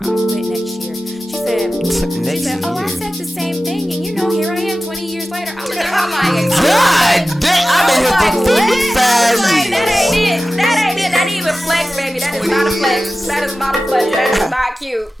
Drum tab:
SH |xxxxxxxxxxxxxxxx|xxxxxxxxxxxxxxxx|xxxxxxxxxxxxxxxx|xxxxxxxxxxxxxxxx|
SD |----------------|----------------|----------------|----------------|

SH |xxxxxxxxxxxxxxxx|xxxxxxxxxxxxxxxx|xxxxxxxxxxxxxxxx|
SD |----------------|--r---r---------|---r------r--rr-|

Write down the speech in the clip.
I'm gonna quit next year. She said, Next she said, Oh, I said the same thing, and you know, here I am, 20 years later. I looked at her like, God damn! I've been here like, for what? fifty five Like, years. that ain't it. That ain't it. That ain't even flex, baby. That is not a flex. years. That is not a flex. That is not cute.